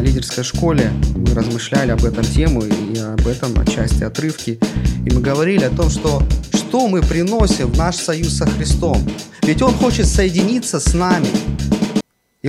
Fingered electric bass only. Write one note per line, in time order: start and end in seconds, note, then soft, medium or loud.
0.06 0.17 C#2 medium
0.54 1.11 C#2 medium
1.16 1.24 F#2 medium
1.26 1.37 C#2 medium
1.88 1.96 C#2 medium
1.98 2.09 C#2 medium
2.23 2.33 C#2 loud
3.80 3.88 C#2 medium
3.91 4.01 C#2 medium
4.76 5.07 B1 medium
5.10 5.21 C#2 medium
5.72 5.80 C#2 medium
5.83 5.93 C#2 medium
6.06 6.17 C#2 loud
7.64 7.72 C#2 medium
7.74 7.85 C#2 medium
8.22 8.79 C#2 medium
8.84 8.92 F#2 medium
8.94 9.05 C#2 medium
9.56 9.64 C#2 medium
9.66 9.77 C#2 medium
9.90 10.01 C#2 loud
11.48 11.56 C#2 medium
11.59 11.69 C#2 medium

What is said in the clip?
лидерской школе мы размышляли об этом тему и об этом отчасти отрывки. И мы говорили о том, что что мы приносим в наш союз со Христом. Ведь Он хочет соединиться с нами. И